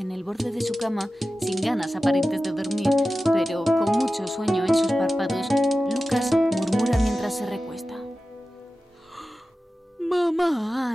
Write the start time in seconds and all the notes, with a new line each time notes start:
0.40 G#4, closed hi-hat
0.60 A#4, closed hi-hat
0.67 closed hi-hat
0.74 closed hi-hat
0.81 closed hi-hat
1.01 closed hi-hat
1.21 G#4, closed hi-hat
1.42 F#4, closed hi-hat
1.47 closed hi-hat
1.52 closed hi-hat
1.57 closed hi-hat
1.62 D#4, closed hi-hat
1.83 closed hi-hat
2.03 C#4, closed hi-hat
2.23 D#4, closed hi-hat
2.45 closed hi-hat
2.64 closed hi-hat
2.71 closed hi-hat
2.78 closed hi-hat
2.85 C#4, closed hi-hat
2.92 closed hi-hat
2.98 closed hi-hat
3.05 F#4, closed hi-hat
3.10 closed hi-hat
3.12 closed hi-hat
3.15 closed hi-hat
3.19 closed hi-hat
3.20 closed hi-hat
3.25 E4, closed hi-hat
3.46 closed hi-hat
3.66 E4, closed hi-hat
3.87 G#4, closed hi-hat
3.94 closed hi-hat
4.00 closed hi-hat
4.08 closed hi-hat
4.27 closed hi-hat
4.48 F#4, closed hi-hat
4.68 E4, closed hi-hat
4.74 closed hi-hat
4.79 closed hi-hat
4.84 closed hi-hat
4.89 C#4, closed hi-hat
5.09 closed hi-hat
5.29 B3, closed hi-hat
5.50 C#4, closed hi-hat
5.57 closed hi-hat
5.64 closed hi-hat
5.71 closed hi-hat
5.91 closed hi-hat
5.96 closed hi-hat
6.01 closed hi-hat
6.06 closed hi-hat
6.11 B3, closed hi-hat
6.16 closed hi-hat
6.22 closed hi-hat
6.27 closed hi-hat
6.32 E4, closed hi-hat
6.52 D#4, closed hi-hat
6.57 closed hi-hat
6.62 closed hi-hat
6.67 closed hi-hat
6.73 B3, closed hi-hat
6.79 closed hi-hat
6.86 closed hi-hat
6.93 B3, kick, closed hi-hat, crash
7.00 closed hi-hat
7.07 closed hi-hat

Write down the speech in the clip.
en el borde de su cama, sin ganas aparentes de dormir, pero con mucho sueño en sus párpados, Lucas murmura mientras se recuesta. Mamá,